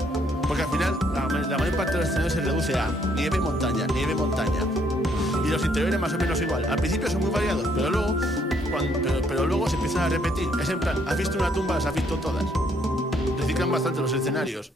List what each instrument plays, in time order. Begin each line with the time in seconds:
Already playing: string machine D3 C4 F4, synth bell C6
0.00 synth arpeggio sound C5, closed hi-hat
0.14 analog synth bass D2, synth arpeggio sound A4, closed hi-hat
0.29 closed hi-hat
0.43 analog synth bass D2, synth arpeggio sound D4, synth bell C6, kick, snare, closed hi-hat
0.58 synth arpeggio sound C4, closed hi-hat
0.72 analog synth bass D2, synth arpeggio sound A3, synth bell D6, closed hi-hat
0.87 synth arpeggio sound C4, closed hi-hat
1.01 analog synth bass D2, string machine D3 G3 E4, synth arpeggio sound G3, synth bell E6, kick, closed hi-hat
1.15 synth arpeggio sound B3, closed hi-hat
1.30 synth arpeggio sound D4, synth bell G6, closed hi-hat
1.44 synth arpeggio sound E4, closed hi-hat
1.58 analog synth bass D2, synth arpeggio sound G4, synth bell A6, kick, snare, closed hi-hat
1.73 synth arpeggio sound B4, closed hi-hat
1.87 analog synth bass D2, synth arpeggio sound D5, synth bell G6, closed hi-hat
2.02 synth arpeggio sound E5, closed hi-hat
2.16 analog synth bass D2, synth arpeggio sound D5, synth bell G6, kick, closed hi-hat
2.31 synth arpeggio sound B4, closed hi-hat
2.45 analog synth bass D2, synth arpeggio sound G4, closed hi-hat
2.60 closed hi-hat
2.74 analog synth bass D2, synth arpeggio sound D4, synth bell E6, kick, snare, closed hi-hat
2.88 synth arpeggio sound B3, closed hi-hat
3.03 analog synth bass D2, synth arpeggio sound G3, closed hi-hat
3.17 synth arpeggio sound B3, closed hi-hat
3.32 analog synth bass D2, string machine C3 A3 G4, synth arpeggio sound G3, synth bell D6, kick, closed hi-hat
3.46 synth arpeggio sound A3, closed hi-hat
3.60 synth arpeggio sound C4, closed hi-hat
3.75 synth arpeggio sound E4, closed hi-hat
3.89 analog synth bass D2, synth arpeggio sound G4, synth bell C6, kick, snare, closed hi-hat
4.03 synth arpeggio sound A4, closed hi-hat
4.18 analog synth bass D2, synth arpeggio sound C5, closed hi-hat
4.32 synth arpeggio sound E5, closed hi-hat
4.47 analog synth bass D2, synth arpeggio sound C5, kick, closed hi-hat
4.61 synth arpeggio sound A4, closed hi-hat
4.76 analog synth bass D2, synth arpeggio sound G4, closed hi-hat
4.90 closed hi-hat
5.05 analog synth bass D2, synth arpeggio sound C4, synth bell C6, kick, snare, closed hi-hat
5.19 synth arpeggio sound A3, closed hi-hat
5.33 analog synth bass D2, synth arpeggio sound G3, synth bell E6, closed hi-hat
5.48 synth arpeggio sound A3, closed hi-hat
5.62 analog synth bass D2, string machine D3 F4, synth arpeggio sound F3, synth bell F6, kick, closed hi-hat
5.77 synth arpeggio sound A3, closed hi-hat
5.91 synth arpeggio sound C4, synth bell G6, closed hi-hat
6.06 synth arpeggio sound D4, closed hi-hat
6.20 analog synth bass D2, synth arpeggio sound F4, synth bell A6, kick, snare, closed hi-hat
6.35 synth arpeggio sound A4, closed hi-hat
6.49 analog synth bass D2, synth arpeggio sound C5, closed hi-hat
6.63 synth arpeggio sound D5, closed hi-hat
6.78 analog synth bass D2, synth arpeggio sound C5, kick, closed hi-hat
6.92 synth arpeggio sound A4, closed hi-hat
7.07 analog synth bass D2, synth arpeggio sound F4, closed hi-hat
7.22 closed hi-hat
7.36 analog synth bass D2, synth arpeggio sound C4, synth bell C6, kick, snare, closed hi-hat
7.50 synth arpeggio sound A3, closed hi-hat
7.65 analog synth bass D2, synth arpeggio sound F3, synth bell E6, closed hi-hat
7.79 synth arpeggio sound A3, closed hi-hat
7.93 analog synth bass D2, synth arpeggio sound F3, string machine C4, synth bell F6, kick, closed hi-hat
8.08 synth arpeggio sound A3, closed hi-hat
8.22 synth arpeggio sound C4, synth bell A6, closed hi-hat
8.37 synth arpeggio sound D4, closed hi-hat
8.51 analog synth bass D2, synth arpeggio sound F4, synth bell B6, kick, snare, closed hi-hat
8.66 synth arpeggio sound A4, closed hi-hat
8.80 analog synth bass D2, synth arpeggio sound C5, closed hi-hat
8.94 synth arpeggio sound D5, closed hi-hat
9.09 analog synth bass D2, synth arpeggio sound C5, kick, closed hi-hat
9.23 synth arpeggio sound A4, closed hi-hat
9.38 analog synth bass D2, synth arpeggio sound F4, closed hi-hat
9.52 closed hi-hat
9.66 analog synth bass D2, synth arpeggio sound C4, synth bell B5, kick, snare, closed hi-hat
9.81 synth arpeggio sound A3, closed hi-hat
9.95 analog synth bass D2, synth arpeggio sound F3, synth bell C6, closed hi-hat
10.10 synth arpeggio sound A3, closed hi-hat
10.24 analog synth bass D2, synth arpeggio sound E3, string machine G3 E4, synth bell D6, kick, closed hi-hat
10.39 synth arpeggio sound G3, closed hi-hat
10.53 synth arpeggio sound B3, synth bell F6, closed hi-hat
10.67 synth arpeggio sound D4, closed hi-hat
10.82 analog synth bass D2, synth arpeggio sound E4, kick, snare, closed hi-hat
10.96 synth arpeggio sound G4, closed hi-hat
11.11 analog synth bass D2, synth arpeggio sound B4, synth bell G6, closed hi-hat
11.25 synth arpeggio sound D5, closed hi-hat
11.39 analog synth bass D2, synth arpeggio sound B4, synth bell B5, kick, closed hi-hat
11.54 synth arpeggio sound G4, closed hi-hat
11.68 analog synth bass D2, synth arpeggio sound E4, closed hi-hat
11.83 closed hi-hat
11.97 analog synth bass D2, synth arpeggio sound B3, kick, snare, closed hi-hat
12.12 synth arpeggio sound G3, closed hi-hat
12.26 analog synth bass D2, synth arpeggio sound E3, closed hi-hat
12.41 synth arpeggio sound G3, closed hi-hat
12.55 analog synth bass D2, string machine C3 A3 G4, synth arpeggio sound E3, synth bell C6, kick, closed hi-hat
12.69 synth arpeggio sound G3, closed hi-hat
12.84 synth arpeggio sound A3, closed hi-hat
12.98 synth arpeggio sound C4, closed hi-hat
13.13 analog synth bass D2, synth arpeggio sound E4, kick, snare, closed hi-hat
13.27 synth arpeggio sound G4, closed hi-hat
13.41 analog synth bass D2, synth arpeggio sound A4, closed hi-hat
13.56 synth arpeggio sound C5, closed hi-hat
13.70 synth arpeggio sound A4
13.85 synth arpeggio sound G4
13.99 synth arpeggio sound E4
14.28 synth arpeggio sound A3
14.42 synth arpeggio sound G3